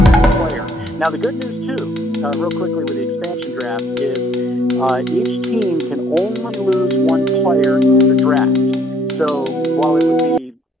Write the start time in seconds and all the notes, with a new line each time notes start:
Already playing: E1 E4 B4 F#5
0.06 kick, snare
0.14 closed hi-hat, low woodblock
0.24 snare
0.31 A3 E4 B4, closed hi-hat
0.50 closed hi-hat
0.69 closed hi-hat
0.87 closed hi-hat
1.05 closed hi-hat
1.23 closed hi-hat
1.42 closed hi-hat
1.78 closed hi-hat
1.96 closed hi-hat
2.15 closed hi-hat
2.33 closed hi-hat
2.51 closed hi-hat
2.88 closed hi-hat
3.24 B3 F#4, closed hi-hat
3.42 closed hi-hat
3.61 closed hi-hat
3.79 closed hi-hat
3.97 closed hi-hat
4.15 closed hi-hat
4.34 closed hi-hat
4.70 closed hi-hat
4.89 closed hi-hat
5.07 closed hi-hat
5.25 closed hi-hat
5.44 closed hi-hat
5.62 closed hi-hat
5.80 closed hi-hat
6.17 C4 G4 D5, closed hi-hat
6.36 closed hi-hat
6.54 closed hi-hat
6.73 closed hi-hat
6.91 closed hi-hat
7.09 closed hi-hat
7.27 closed hi-hat
7.64 closed hi-hat
7.82 closed hi-hat
8.01 closed hi-hat
8.19 closed hi-hat
8.37 closed hi-hat
8.55 closed hi-hat
8.73 closed hi-hat
9.10 E4 B4 F#5, closed hi-hat
9.28 closed hi-hat
9.46 closed hi-hat
9.65 closed hi-hat
9.83 closed hi-hat
10.01 closed hi-hat
10.19 closed hi-hat